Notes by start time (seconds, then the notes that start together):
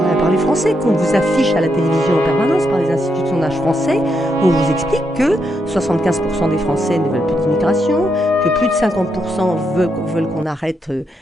Already playing: D#3 G#3 C4 F#4
0.63 G#3 C4 C5
1.60 C#3 E3 C#4 G#4
2.99 F#4
3.44 E3 C#4 E4
5.27 G#2 E3 B3 G#4
5.73 C#4
6.21 G#3
6.66 F#3
7.10 E3 B3 B4
7.55 G#3
7.99 B3 D#5
8.91 A2 F#3 A3 C#5
9.82 E3 C#4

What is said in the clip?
par, les Français, qu'on vous affiche à la télévision en permanence, par les instituts de sondage français. On vous explique que 75% des Français ne veulent plus d'immigration, que plus de 50% veulent, qu'on arrête euh,